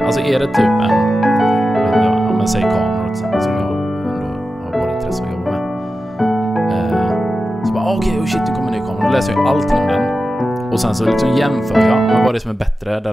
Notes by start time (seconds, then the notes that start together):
Already playing: B2 F#3 D4 E4 A4 C#5 E5
0.54 A2 B4 G#5
0.89 E3 C#5 A5
1.23 C#4 B4 G#5
1.40 A4 F#5
1.75 G#4 E5
1.93 A2 A4 F#5
2.30 F#3
2.62 F#4 A4 E5
3.24 E5
3.32 G2 F#4 D5
3.70 D3
4.04 B3
4.73 B2 A4 E5
5.09 F#3
5.46 D4 F#4 D5
6.19 A2 A4 F#5
6.55 E3 B4 G#5
6.92 F#3 A4 F#5
7.10 G#4 E5
7.63 A2
7.99 F#3
8.31 A3 A4 F#5
9.01 G2 D5 A5
9.36 D3 D5 B5
9.70 B3 D5 A5
9.88 B4 G5
10.39 B2
10.73 F#3
11.06 A3 E4 C#5
11.75 A2 A4 E5
12.09 E3 A4 F#5